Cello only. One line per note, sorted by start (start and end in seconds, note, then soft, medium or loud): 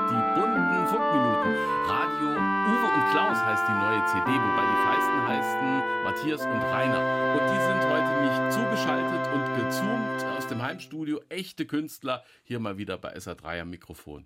0.00 0.53 G2 medium
0.56 1.42 F2 medium
1.46 2.33 D2 medium
2.37 3.26 G2 medium
3.30 4.23 A2 medium
4.26 5.25 B2 medium
5.28 6.34 A2 medium
6.38 10.44 C3 medium